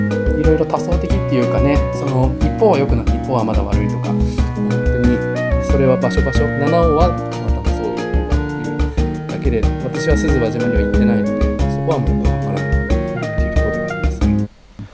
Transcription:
Already playing: G#2 G#3
0.09 B3 D#4 A#4 B4, cross-stick, closed hi-hat
0.26 B3 D#4 A#4, kick
0.43 D#3 B4, kick, cross-stick, closed hi-hat
0.74 B3 D#4 A#4 C#5, closed hi-hat
0.92 kick, cross-stick, closed hi-hat
1.10 B2 F#3 C#4 F#4, kick, cross-stick, closed hi-hat
1.42 F#3 C#4 F#4, cross-stick, closed hi-hat
1.58 kick, closed hi-hat
1.75 B2 F#3, kick, cross-stick, closed hi-hat
1.93 F#3 C#4 F#4, closed hi-hat
2.07 cross-stick, closed hi-hat
2.23 F#3 C#4 D#4, kick, closed hi-hat
2.41 A#2, kick, cross-stick, closed hi-hat
2.58 closed hi-hat
2.73 F#3 C#4 D#4, cross-stick, closed hi-hat
2.89 F#3 C#4 D#4, kick
3.07 A#2, kick, cross-stick, closed hi-hat
3.24 closed hi-hat
3.39 F#3 C#4 D#4, closed hi-hat
3.54 kick, cross-stick, closed hi-hat
3.72 B2 G#3 B3 D#4, kick, cross-stick, closed hi-hat
3.89 closed hi-hat
4.04 G#3 B3 D#4, cross-stick, closed hi-hat
4.20 kick, closed hi-hat
4.38 B2, kick, cross-stick, closed hi-hat
4.55 G#3 B3 D#4, closed hi-hat
4.69 B4, cross-stick, closed hi-hat
4.86 kick, closed hi-hat
5.03 B2 F#3 C#4 D#4, kick, cross-stick, closed hi-hat
5.21 closed hi-hat
5.35 D#5, cross-stick, closed hi-hat
5.50 F#3 C#4 D#4 C#5, kick
5.69 F#3, kick, cross-stick, closed hi-hat
6.01 F#3 C#4 D#4 A#4, closed hi-hat
6.17 kick, cross-stick, closed hi-hat
6.34 A#2 F3 A#3 D4, kick, cross-stick, closed hi-hat
6.66 F3 A#3 D4 D5, cross-stick, closed hi-hat
6.83 kick, closed hi-hat
6.99 A#2 F3, kick, cross-stick, closed hi-hat
7.17 F3 A#3 D4, closed hi-hat
7.32 A#4, cross-stick, closed hi-hat
7.48 kick, closed hi-hat
7.65 A#2 F3 A#3 D4 A#4, kick, cross-stick, closed hi-hat
7.83 closed hi-hat
7.97 G#4, cross-stick, closed hi-hat
8.13 F3 A#3 D4, kick
8.30 D3 F3 A#4, kick, cross-stick, closed hi-hat
8.49 closed hi-hat
8.63 F3 A#3 D4, closed hi-hat
8.79 kick, cross-stick, closed hi-hat
8.97 D#3 F#3 A#3 D#4, kick, cross-stick, closed hi-hat
9.14 closed hi-hat
9.29 F#3 A#3 D#4, cross-stick, closed hi-hat
9.45 kick, closed hi-hat
9.63 A#2 D#3, kick, cross-stick, closed hi-hat
9.80 F#3 A#3 D#4, closed hi-hat
9.95 A#4, cross-stick, closed hi-hat
10.10 D#3 G#3 B3 D#4, kick, closed hi-hat
10.28 G#2 D#3 A#4, kick, cross-stick, closed hi-hat
10.45 closed hi-hat
10.58 D#3 G#3 B3 B4, cross-stick, closed hi-hat
10.63 D#4
10.76 D#3 G#3 B3 D#4, kick
10.92 G#2 G#3 B4, kick, cross-stick, closed hi-hat
11.24 D#3 G#3 B3 D#4 C#5, closed hi-hat
11.41 kick, cross-stick, closed hi-hat
11.59 C#3 G#3 C#4 F4, kick, cross-stick, closed hi-hat
11.91 cross-stick, closed hi-hat
12.07 G#3 C#4 F4, kick, closed hi-hat
12.25 G#2 C#3, kick, cross-stick, closed hi-hat
12.42 G#3 C#4 F4, closed hi-hat
12.57 A#4, cross-stick, closed hi-hat
12.72 kick, closed hi-hat
12.89 D#3 F#3 A#3 F4 C#5, kick, cross-stick, closed hi-hat
13.07 closed hi-hat
13.16 F5
13.23 D#5, cross-stick, closed hi-hat
13.38 F#3 A#3 F4, kick
13.56 A#2 D#3 D#5, kick, cross-stick, closed hi-hat
13.72 F#3 A#3 F4, closed hi-hat
13.88 F5, closed hi-hat
14.04 kick, cross-stick, closed hi-hat
14.21 G#2 F#3 C4 D#4, kick, cross-stick, closed hi-hat
14.38 closed hi-hat

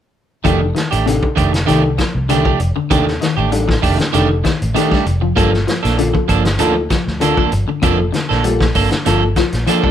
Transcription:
0.44 F1 D#3 F3 A3 D4 D#4 G4 A4, kick, closed hi-hat, claves
0.61 muted clean electric guitar stroke
0.75 D#3, snare, closed hi-hat
0.91 A1 A3 D4 G4, closed hi-hat, claves
1.06 C3 D4 D#4 G4 A4, muted clean electric guitar stroke, closed hi-hat
1.23 muted clean electric guitar stroke, kick
1.36 F1 D#3 A3 D4 G4, kick, closed hi-hat, claves
1.52 D3, muted clean electric guitar stroke, snare, closed hi-hat
1.66 C2 D#3 A3 D4 D#4 G4 A4, closed hi-hat
1.83 muted clean electric guitar stroke
1.98 F3, muted clean electric guitar stroke, kick, snare, closed hi-hat, claves
2.15 C2
2.29 D3 D#3 A3 D4 D#4 G4 A4, closed hi-hat, claves
2.45 F3 A3 D4 G4, kick
2.60 F1, muted clean electric guitar stroke, closed hi-hat
2.76 D3, muted clean electric guitar stroke, muted fingered electric bass stroke
2.90 D#2 C3 D#3 A3 D4 D#4 G4 A4, kick, closed hi-hat, claves
3.07 muted clean electric guitar stroke, snare
3.21 D#3, snare, closed hi-hat
3.37 A1 A3 D4 G4, claves
3.52 G3 D4 D#4 G4 A4, muted clean electric guitar stroke, closed hi-hat
3.68 F3, muted clean electric guitar stroke, kick, snare
3.82 F1 D#3 A3 D4 G4, kick, open hi-hat, claves
3.99 D3, muted clean electric guitar stroke, snare, closed hi-hat
4.13 F1 D3 D#3 A3 D4 D#4 G4 A4, closed hi-hat
4.29 muted clean electric guitar stroke
4.44 D#3, muted clean electric guitar stroke, kick, snare, closed hi-hat, claves
4.62 A1, closed hi-hat
4.74 D#3 A3 D4 D#4 G4 A4, closed hi-hat, claves
4.91 G3 A3 D4 G4, muted fingered electric bass stroke, kick, snare
5.06 F1, muted clean electric guitar stroke, closed hi-hat
5.21 F3, muted clean electric guitar stroke
5.36 G1 F3 G3 A#3 D4 F4 A4, kick, closed hi-hat, claves
5.52 muted clean electric guitar stroke, snare
5.67 F3, snare, closed hi-hat
5.83 A#1 A#3 D4 A4, snare, closed hi-hat, claves
5.97 D3 A#3 F4 A4, muted clean electric guitar stroke, closed hi-hat
6.14 F3, muted clean electric guitar stroke, kick
6.28 G1 F3 A#3 D4 A4, kick, closed hi-hat, claves
6.44 D3, muted clean electric guitar stroke, snare, closed hi-hat
6.59 D2 F3 A#3 D4 D#4 F4 A4, closed hi-hat
6.75 muted clean electric guitar stroke
6.90 F3, muted clean electric guitar stroke, kick, snare, closed hi-hat, claves
7.07 D2, snare
7.20 D3 A#3 D4 F4 A4, closed hi-hat, claves
7.37 F3 A#3 D4 A4, kick
7.52 G1, muted clean electric guitar stroke, closed hi-hat
7.68 D3, muted clean electric guitar stroke
7.82 F1 C3 F3 A#3 D4 F4 A4, kick, closed hi-hat, claves
7.99 muted clean electric guitar stroke
8.12 D3, snare, closed hi-hat
8.29 A#1 A#3 D4 A4, snare, claves
8.44 G3 A#3 F4 A4, muted clean electric guitar stroke, closed hi-hat
8.61 F3, muted clean electric guitar stroke, kick, snare
8.75 G1 A#3 D4 A4, muted clean electric guitar stroke, kick, open hi-hat, claves
8.91 D3, muted clean electric guitar stroke, snare, closed hi-hat
9.06 G1 D3 F3 A#3 F4 A4, muted clean electric guitar stroke, snare, closed hi-hat
9.23 muted clean electric guitar stroke
9.36 F3, muted clean electric guitar stroke, kick, snare, closed hi-hat, claves
9.52 A#1, snare, closed hi-hat
9.67 F3 A#3 D4 F4 A4, closed hi-hat, claves
9.83 G3 A#3 D4 A4, muted fingered electric bass stroke, kick

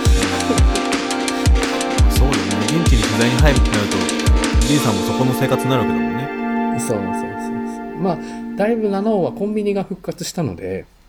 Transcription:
Already playing: C4 D4 F4 G4 A#4 F5 G5 D6
0.05 kick, closed hi-hat, open hi-hat
0.22 snare, closed hi-hat, ride
0.31 C4 D4 F4 C5, snare
0.40 closed hi-hat, ride
0.56 C4 D4 F4 G4, kick, closed hi-hat, ride
0.75 snare, closed hi-hat, ride
0.85 ride
0.92 snare, closed hi-hat, ride
1.09 C4 D4 F4 A#4, closed hi-hat, ride
1.19 snare
1.28 closed hi-hat, ride
1.46 kick, closed hi-hat, ride
1.54 snare
1.63 snare, closed hi-hat, ride
1.72 C4 D4 F4 C5, snare
1.80 closed hi-hat, ride
1.89 snare
1.97 A#3 D4 D#4 G4 C5 D6, kick, closed hi-hat, ride
2.16 kick, closed hi-hat, ride
2.33 snare, closed hi-hat, ride
2.49 A#3 D4 D#4 A4, closed hi-hat, ride
2.60 snare
2.68 closed hi-hat, ride
2.86 kick, closed hi-hat, open hi-hat
3.03 snare, closed hi-hat, ride
3.12 A#3 D4 D#4 A#4, snare
3.21 snare, closed hi-hat, ride
3.37 A#3 D4 D#4 G4, kick, closed hi-hat, ride
3.47 snare, ride
3.56 kick, closed hi-hat
3.65 ride
3.74 snare, closed hi-hat, ride
3.91 A#3 D4 D#4 A4, snare, closed hi-hat, ride
4.01 snare, ride
4.09 snare, closed hi-hat, ride
4.19 ride
4.25 A#3 D4 D#4 A4, kick, closed hi-hat, ride
4.35 snare
4.44 snare, closed hi-hat, ride
4.53 kick, snare
4.61 closed hi-hat, open hi-hat
4.77 A#3 D4 F4 G4 F5 A5
4.82 A4

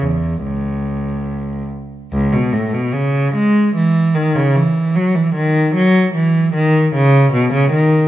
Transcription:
0.01 E2
0.43 C#2
2.12 C#2
2.32 B2
2.53 A2
2.73 B2
2.93 C#3
3.34 G#3
3.75 E3
4.15 D#3
4.35 C#3
4.55 E3
4.95 F#3
5.15 E3
5.34 D#3
5.75 F#3
6.14 E3
6.53 D#3
6.93 C#3
7.32 B2
7.53 C#3
7.71 D#3

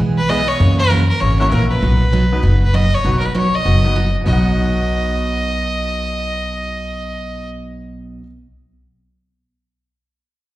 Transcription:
0.00 B1 E3 G#3 B3 E4 G#4
0.18 B4
0.29 E3 G#3 B3 E4 G#4 B4 D#5
0.48 C#5
0.60 F#2 C#3 E3 A#3 C#4 F#4
0.78 A#4
0.90 C#3 E3 A#3 C#4 F#4
1.09 A#4
1.20 G#1 C#3 E3 A#3 C#4 F#4 C#5
1.39 A#3 C#4 E4 F#4 A#4 C#5
1.51 A#1 C#3 E3 A#3 C#4 F#4 A#4
1.70 B4
1.82 B1 B2 F#3 B3 D#4 F#4
2.12 B2 F#3 B3 D#4 F#4
2.32 F#3 B3 D#4 F#4 B4
2.42 F#1 B2 F#3 B3 D#4 F#4
2.63 B4
2.73 B2 F#3 B3 D#4 F#4 D#5
2.94 C#5
3.04 B1 B2 F#3 B3 D#4 F#4 B4
3.19 A#4
3.25 B4
3.34 B2 F#3 B3 D#4 F#4 C#5
3.55 D#5
3.65 F#1 B2 F#3 B3 D#4 F#4
3.84 F#3 B3 D#4 F#4 B4
3.95 B2 F#3 B3 D#4 F#4
4.21 B2 B3
4.26 B1 B2 F#3 B3 D#4 F#4 D#5
4.30 F#4 F#5

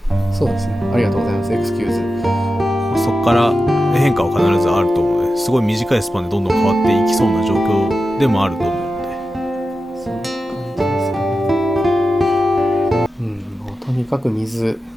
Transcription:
0.10 G2
0.46 A#3
0.81 G3
1.17 A#3
1.52 F4
1.88 A#3
2.24 G2 A#4
2.60 G4
2.95 E4
3.31 C3 F4
3.67 D3 G4
4.38 F3 D4 F4 A4
4.75 F4
5.80 F4
6.50 A3 C4 A4
6.84 F4
7.20 E4
7.55 G4
7.91 A4
8.28 C4
8.60 F3 F4
8.99 C4
9.35 C4
10.06 A#3
10.24 C4
10.77 G2 G3 D4 A4
11.14 G4
11.49 E4
11.76 G4
11.85 F4
12.21 G4
12.57 D4
12.91 A#2 F3 C4 F4 A4

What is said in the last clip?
そうですね。ありがとうございます、エクスキューズまあそこから変化は必ずあると思うのですごい短いスパンでどんどん変わっていきそうな状況でもあると思うので。そんな感じですかね。うんもうとにかく水